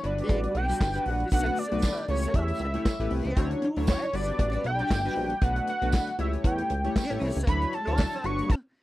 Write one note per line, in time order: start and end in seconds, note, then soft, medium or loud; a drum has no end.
0.03 0.22 G1 medium
0.03 0.55 G3 medium
0.03 0.55 D4 medium
0.03 0.55 F#4 medium
0.03 0.55 B4 medium
0.03 0.56 D5 loud
0.03 closed hi-hat medium
0.18 closed hi-hat medium
0.29 0.47 A1 loud
0.29 kick loud
0.29 closed hi-hat medium
0.44 closed hi-hat medium
0.55 0.73 B1 medium
0.55 1.07 G5 loud
0.55 closed hi-hat medium
0.69 0.87 G3 medium
0.69 0.87 D4 medium
0.69 0.88 F#4 medium
0.69 0.88 B4 medium
0.69 closed hi-hat soft
0.81 0.99 G1 loud
0.81 kick loud
0.81 snare loud
0.81 clap medium
0.81 tambourine medium
0.95 1.23 G3 medium
0.95 1.23 D4 medium
0.95 1.23 F#4 medium
0.95 1.23 B4 medium
0.95 closed hi-hat medium
1.06 1.24 A#1 loud
1.06 1.29 F#5 loud
1.06 open hi-hat medium
1.20 closed hi-hat medium
1.32 1.50 B1 loud
1.32 1.61 A3 medium
1.32 1.61 D4 medium
1.32 1.61 F#4 medium
1.32 1.61 B4 medium
1.32 1.60 F#5 loud
1.32 kick loud
1.32 closed hi-hat medium
1.46 closed hi-hat medium
1.57 2.09 D5 loud
1.57 closed hi-hat medium
1.71 1.90 B1 medium
1.71 2.00 A3 medium
1.71 2.00 D4 medium
1.71 2.00 F#4 medium
1.71 2.00 B4 medium
1.71 closed hi-hat soft
1.82 kick medium
1.82 snare medium
1.82 clap medium
1.82 tambourine loud
1.97 closed hi-hat soft
2.08 2.27 C#2 medium
2.08 2.60 A3 medium
2.08 2.60 E4 medium
2.08 2.60 G4 medium
2.08 2.60 C#5 medium
2.08 2.37 C#5 medium
2.08 closed hi-hat medium
2.23 closed hi-hat medium
2.34 2.52 E2 loud
2.34 3.12 E5 loud
2.34 kick loud
2.34 closed hi-hat medium
2.48 closed hi-hat medium
2.59 2.78 C#2 medium
2.59 closed hi-hat medium
2.74 2.92 A3 medium
2.74 2.93 E4 medium
2.74 2.93 G4 medium
2.74 2.93 C#5 medium
2.74 closed hi-hat soft
2.85 kick loud
2.85 snare loud
2.85 clap medium
2.85 tambourine medium
3.00 3.08 A1 medium
3.00 3.28 A3 medium
3.00 3.28 E4 medium
3.00 3.28 G4 medium
3.00 3.29 B4 loud
3.00 closed hi-hat medium
3.11 3.21 C2 loud
3.11 open hi-hat medium
3.25 3.33 C#2 medium
3.25 closed hi-hat medium
3.36 3.55 D2 loud
3.36 3.66 F#3 medium
3.36 3.66 D4 medium
3.36 3.66 E4 medium
3.36 3.66 C#5 loud
3.36 kick loud
3.36 closed hi-hat loud
3.51 closed hi-hat medium
3.62 closed hi-hat medium
3.76 3.95 D2 medium
3.76 4.05 F#3 medium
3.76 4.05 D4 medium
3.76 4.05 E4 medium
3.76 4.05 C#5 medium
3.76 closed hi-hat medium
3.87 4.17 C#5 medium
3.87 kick loud
3.87 snare medium
3.87 clap medium
3.87 tambourine medium
4.02 closed hi-hat soft
4.13 4.32 G1 medium
4.13 4.65 G3 medium
4.13 4.65 D4 medium
4.13 4.65 F#4 medium
4.13 4.65 B4 medium
4.13 4.65 D5 loud
4.13 closed hi-hat medium
4.28 closed hi-hat medium
4.39 4.57 A1 loud
4.39 kick loud
4.39 closed hi-hat medium
4.53 closed hi-hat medium
4.64 4.83 B1 medium
4.64 5.45 G5 loud
4.64 closed hi-hat medium
4.79 4.98 G3 medium
4.79 4.98 D4 medium
4.79 4.98 F#4 medium
4.79 4.98 D5 medium
4.79 closed hi-hat soft
4.90 5.09 G1 loud
4.90 kick loud
4.90 snare loud
4.90 clap medium
4.90 tambourine medium
5.05 5.33 G3 medium
5.05 5.33 D4 medium
5.05 5.33 F#4 medium
5.05 5.34 B4 medium
5.05 closed hi-hat medium
5.16 5.34 A#1 loud
5.16 open hi-hat medium
5.30 closed hi-hat medium
5.42 5.60 B1 loud
5.42 5.71 A3 medium
5.42 5.71 D4 medium
5.42 5.71 F#4 medium
5.42 5.71 B4 medium
5.42 5.68 F#5 loud
5.42 kick loud
5.42 closed hi-hat medium
5.56 closed hi-hat medium
5.67 6.16 F#5 loud
5.67 closed hi-hat medium
5.81 6.00 B1 medium
5.81 6.10 A3 medium
5.81 6.10 D4 medium
5.81 6.10 F#4 medium
5.81 6.10 B4 medium
5.81 closed hi-hat medium
5.92 kick loud
5.92 snare medium
5.92 clap medium
5.92 tambourine medium
6.07 closed hi-hat medium
6.18 6.37 C#2 medium
6.18 6.70 A3 medium
6.18 6.70 E4 medium
6.18 6.70 G4 medium
6.18 6.70 C#5 medium
6.18 6.32 E5 medium
6.18 closed hi-hat medium
6.33 closed hi-hat medium
6.44 6.63 E2 loud
6.44 7.18 G5 medium
6.44 kick loud
6.44 closed hi-hat medium
6.58 closed hi-hat medium
6.70 6.88 C#2 medium
6.70 closed hi-hat medium
6.84 7.03 A3 medium
6.84 7.03 E4 medium
6.84 7.03 G4 medium
6.84 7.03 C#5 medium
6.84 closed hi-hat soft
6.96 kick loud
6.96 snare loud
6.96 clap medium
6.96 tambourine medium
7.10 7.18 A1 medium
7.10 7.38 A3 medium
7.10 7.38 E4 medium
7.10 7.39 G4 medium
7.10 7.39 C#5 loud
7.10 closed hi-hat medium
7.21 7.32 C2 loud
7.21 open hi-hat medium
7.36 7.44 C#2 medium
7.36 closed hi-hat medium
7.47 7.65 D2 loud
7.47 7.76 F#3 medium
7.47 7.76 D4 medium
7.47 7.76 E4 medium
7.47 7.76 C#5 medium
7.47 7.75 B5 loud
7.47 kick loud
7.47 closed hi-hat loud
7.62 closed hi-hat medium
7.73 8.27 A5 loud
7.73 closed hi-hat medium
7.86 8.05 D2 medium
7.86 8.15 F#3 medium
7.86 8.15 D4 medium
7.86 8.15 E4 medium
7.86 8.15 C#5 medium
7.86 closed hi-hat soft
7.98 kick loud
7.98 snare medium
7.98 clap medium
7.98 tambourine medium
8.13 closed hi-hat medium
8.23 8.42 G1 loud
8.23 8.56 G3 medium
8.23 8.56 D4 medium
8.23 8.56 F#4 medium
8.23 8.56 B4 medium
8.23 8.50 C#6 loud
8.23 closed hi-hat medium
8.39 closed hi-hat medium
8.50 8.56 A1 loud
8.50 8.56 B5 loud
8.50 kick loud
8.50 closed hi-hat medium